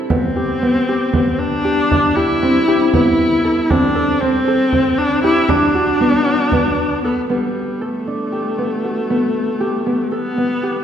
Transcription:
Already playing: harp C4 D4 G4 A4
0.10 harp B3, viola C4, frame drum
0.36 harp G4
0.62 harp B3, frame drum
0.89 harp G4
1.13 harp B3, frame drum
1.39 viola D4
1.65 harp G4
1.91 harp D4, frame drum
2.16 viola E4, harp G4
2.42 harp C4, frame drum
2.68 harp G4
2.93 harp B3, viola E4, frame drum
3.44 harp A4
3.70 harp C4, viola D4, frame drum
3.95 harp A4
4.21 viola C4, harp C4, frame drum
4.48 harp A4
4.73 harp C4, frame drum
4.98 viola D4
5.23 viola E4, harp G4
5.49 viola D4, harp D4, frame drum
5.75 harp F#4
6.00 harp B3
6.25 harp F#4
6.52 harp B3, frame drum
7.04 viola B3, harp A4, frame drum
7.30 viola G3, harp B3
7.81 viola A3, harp A4
8.07 harp D4
8.32 harp G4
8.58 harp B3
8.84 harp F#4
9.10 harp B3
9.60 harp G4
9.86 harp B3
10.11 viola B3, harp A4
10.37 harp B3
10.63 harp G4

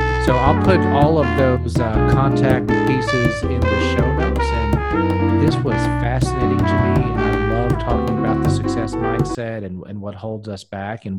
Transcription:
Already playing: upright bass B1, trumpet A4
0.09 high bongo, high conga
0.27 trumpet B4, high bongo, high conga
0.45 upright bass F#2, grand piano A3 D4 F#4, high conga
0.57 trumpet G#4
0.65 trumpet A4, high bongo, high conga, low conga
0.73 grand piano A3 D4 F#4
0.82 grand piano A3 D4 F#4, high bongo, high conga
1.01 upright bass E2, high bongo, low bongo, high conga
1.20 grand piano A3 D4 F#4, trumpet F4, high bongo, high conga
1.38 high bongo, high conga
1.57 high bongo, high conga
1.75 trumpet E4, high bongo, high conga
1.93 upright bass B1, grand piano G#3 D4 F4, trumpet G#4, high conga
2.12 high bongo, high conga
2.21 grand piano G#3 D4 F4
2.30 grand piano G#3 D4 F4, high bongo
2.49 upright bass A1, high bongo, low bongo, low conga
2.67 grand piano G#3 D4 E4, trumpet A4, high bongo, low conga
2.87 high bongo, high conga
3.06 trumpet D5, high bongo, high conga
3.25 high bongo, high conga
3.42 upright bass E2, grand piano B3 C4 G4, high conga
3.62 trumpet C5, high bongo, high conga, low conga
3.70 grand piano B3 C4 G4
3.80 grand piano B3 C4 G4, high bongo, high conga
3.98 upright bass C#2, trumpet A4, high bongo, low bongo, high conga
4.16 grand piano B3 C4 G4, trumpet G4, high bongo, high conga
4.36 trumpet A#4, high bongo, high conga
4.54 high bongo, high conga
4.73 trumpet G#4, high bongo, high conga
4.90 upright bass F#2, grand piano B3 D#4 E4, trumpet A#4, high conga
5.10 high bongo, high conga
5.19 grand piano A#3 D4 E4
5.28 grand piano A#3 D4 E4, high bongo, high conga
5.46 upright bass B1, high bongo, low bongo, high conga
5.51 trumpet F#4
5.66 grand piano A#3 D4 E4, high bongo
5.70 trumpet D4
5.84 high bongo, high conga
6.03 high bongo, high conga
6.21 trumpet F#4, high bongo, high conga
6.40 upright bass F#2, grand piano A3 D4 F#4, high conga
6.59 trumpet E4, high bongo, high conga, low conga
6.68 grand piano A3 D4 F#4
6.76 grand piano A3 D4 F#4, high bongo, high conga, low conga
6.96 upright bass A1, trumpet F#4, high bongo, low bongo, high conga
7.14 grand piano A3 D4 F#4, trumpet G4, high bongo, high conga
7.33 high bongo, high conga
7.52 high bongo, high conga
7.70 high bongo, high conga
7.74 trumpet E4
7.89 upright bass D2, grand piano B3 C4 G4, trumpet F#4, high conga
8.07 high bongo, high conga
8.17 grand piano C4 E4 F#4
8.26 grand piano C4 E4 F#4, high bongo, high conga
8.45 upright bass G1, high bongo, low bongo, high conga
8.63 grand piano C4 E4 F#4, high bongo
8.83 high conga
8.91 grand piano B3 E4 F#4 A4
9.01 trumpet G4, high conga
9.19 trumpet F#4, high conga
9.28 grand piano B3 E4 F#4 B4

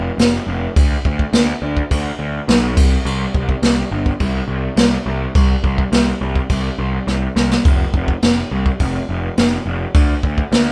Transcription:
0.18 picked electric bass F1, snare, crash
0.47 picked electric bass F1
0.76 picked electric bass D2, kick, crash
1.05 picked electric bass D2, kick
1.19 kick
1.33 picked electric bass D2, snare, crash
1.62 picked electric bass D2
1.77 kick
1.91 picked electric bass D2, kick, crash
2.19 picked electric bass D2
2.48 picked electric bass B1, snare, crash
2.77 picked electric bass C2, kick, crash
3.05 picked electric bass C2, crash
3.35 picked electric bass C2, kick
3.49 kick
3.62 picked electric bass C2, snare, crash
3.91 picked electric bass G1
4.06 kick
4.20 picked electric bass C2, kick, crash
4.48 picked electric bass C2
4.76 picked electric bass C2, snare, crash
5.06 picked electric bass C2
5.35 picked electric bass C2, kick, crash
5.64 picked electric bass C2, kick
5.78 kick
5.92 picked electric bass C2, snare, crash
6.21 picked electric bass C2
6.36 kick
6.49 picked electric bass C2, kick, crash
6.78 picked electric bass C2
7.07 picked electric bass C2, snare
7.36 picked electric bass C2, snare
7.51 snare
7.65 picked electric bass F1, kick, crash
7.94 picked electric bass F1, kick
8.08 kick
8.22 picked electric bass F1, snare, crash
8.51 picked electric bass C2
8.66 kick
8.80 picked electric bass F1, kick, crash
9.09 picked electric bass F1
9.37 picked electric bass F1, snare, crash
9.66 picked electric bass F1
9.95 picked electric bass D2, kick, crash
10.23 picked electric bass D2, kick
10.38 kick
10.52 picked electric bass D2, snare, crash

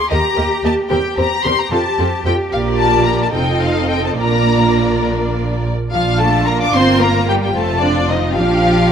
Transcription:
0.00 violin section C6
0.10 double bass section D#2, viola section A#3 G4, cello section G4, violin section A#4 D#5 A#5
0.36 double bass section D#2, viola section A#3 G4, violin section A#4 D#5
0.64 double bass section D#2, viola section A#3 G4, violin section A#4 D#5 A5
0.89 double bass section E2, viola section C4 G4, cello section G4, violin section A#4 C5 G5
1.17 double bass section E2, viola section C4 G4, violin section A#4 C5 A#5
1.44 double bass section E2, viola section C4 G4, violin section A#4 C5 C6
1.60 violin section A#5
1.71 double bass section F2, viola section C4 F4, violin section A4 C5 A5
1.98 double bass section F2, viola section C4 F4, violin section A4 C5
2.25 double bass section F2, viola section C4 F4, violin section A4 C5 G5
2.52 double bass section A#1, viola section A#3 F4, violin section A#4 D5 F5
2.78 violin section A5
3.07 violin section A#5
3.23 violin section A5
3.34 double bass section F1, viola section C4 F4, cello section D#4, violin section A4 D#5 G5
3.63 violin section F5
3.90 violin section G5
4.05 violin section A5
4.19 double bass section A#1, viola section A#3 F4, cello section D4, violin section A#4 D5 A#5
5.92 double bass section A#1, cello section F3, violin section D4 F4 F5, viola section F4
6.19 cello section A3, viola section A4, violin section A5
6.47 cello section A#3, viola section A#4, violin section A#5
6.61 cello section D4, viola section D5, violin section D6
6.74 double bass section G1, violin section A#3 C6, cello section C4, viola section C5
7.01 cello section A#3, viola section A#4, violin section A#5
7.28 cello section G3, viola section G4, violin section G5
7.42 cello section G3, viola section G4, violin section G5
7.55 double bass section F1, cello section A3, violin section C4 F4 A5, viola section A4
7.82 cello section D3, viola section D4, violin section D5
8.09 cello section D#3, viola section D#4, violin section D#5
8.34 double bass section A#1, cello section F3, violin section D4 G4 F5, viola section F4

